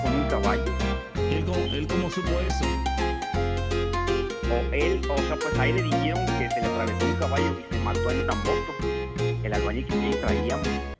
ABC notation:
X:1
M:3/4
L:1/16
Q:"Swing" 1/4=165
K:Fm
V:1 name="Steel-string acoustic guitar"
=e2 G2 B2 c4- c z | z8 c2 d2 | e2 g2 b2 g2 a2 g2 | f2 c2 A2 F2 G2 B2- |
B4 z2 G2 A2 B2 | c2 e2 f2 _g2 =g2 f2 | e2 c2 B2 A4 z2 | z2 B4 d2 c4 |
z12 | z2 _c4 e2 d4 |]
V:2 name="Steel-string acoustic guitar"
[C,G,B,=EG]2 z2 [C,G,B,EG] z3 [C,G,B,EG] z3 | [F,CFA]2 z2 [F,CFA] z3 [F,CFA] z3 | [F,CFA]2 z2 [F,CFA] z3 [F,CFA] z3 | [F,CFA]2 z2 [F,CFA] z3 [F,CFA] z3 |
[F,CFA]2 z2 [F,CFA] z3 [F,CFA] z3 | [F,B,DFB]2 z2 [F,B,DFB] z3 [F,B,DFB] z3 | [F,B,DFB]2 z2 [F,B,DFB] z3 [F,B,DFB] z3 | [F,CFA]2 z2 [F,CFA] z3 [F,CFA] z3 |
[F,CFA]2 z2 [F,CFA] z3 [F,CFA] z3 | [D,A,_CFA]2 z2 [D,A,CFA] z3 [D,A,CFA] z3 |]
V:3 name="Upright bass" clef=bass
C,,12 | F,,,12 | C,,12 | F,,,12 |
C,,12 | B,,,12 | F,,12 | F,,,12 |
C,,4 B,,,4 C,,4 | D,,4 E,,4 D,,4 |]